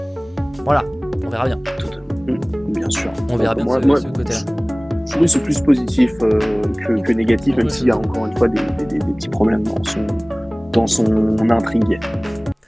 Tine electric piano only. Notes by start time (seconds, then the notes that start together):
2.10 E3
2.31 G#3
2.75 E4
2.97 E5
3.39 C#4
3.61 G#3
3.83 E3
4.04 G#3
4.48 E4
4.69 E5
5.12 C#4
5.34 G#3
5.56 F#3
5.77 A3
6.21 F#4
6.42 F#5
6.85 C#4
7.07 A3
7.28 F#3
7.50 A3
7.93 F#4
8.14 F#5
8.58 C#4
8.80 A3
9.01 E3
9.22 G#3
9.66 E4
9.87 E5
10.30 C#4
10.52 G#3
10.74 E3
10.95 G#3
11.38 E4
11.60 E5
12.03 C#4
12.25 G#3
12.46 F#3